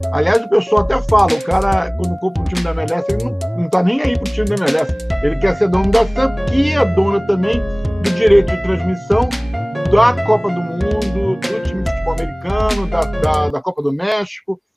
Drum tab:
HH |x--x------xx-xox|x--x----x--x-xx-|x--x------xx-x-x|----------------|
CP |------------x---|--------x-------|------------x---|--------x-------|
SD |------------o---|--------o-------|--------o---o---|--------o-------|
BD |-------o--o---o-|o-----oo-----o--|------oo------o-|o-----oo-----o--|

HH |----------------|----------------|----------------|x--x----x--x-xx-|
CP |------------x---|--------x-------|------------x---|--------x-------|
SD |------------o---|--------o-------|--------o---o---|--------o-------|
BD |-------o--o---o-|o-----oo-----o--|------oo------o-|o-----oo-----o--|